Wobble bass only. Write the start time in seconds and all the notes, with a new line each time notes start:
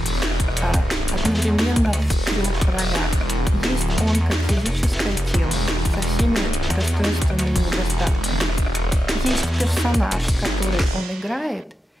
1.25 E2
1.76 D2
3.98 E2
4.49 B1
4.66 F1
5.17 F1
6.70 E2
7.22 D2
9.43 E2
10.11 E1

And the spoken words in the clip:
а, одновременно в трех ролях. Есть он как физическое тело со всеми достоинствами и недостатками. Есть персонаж, который он играет,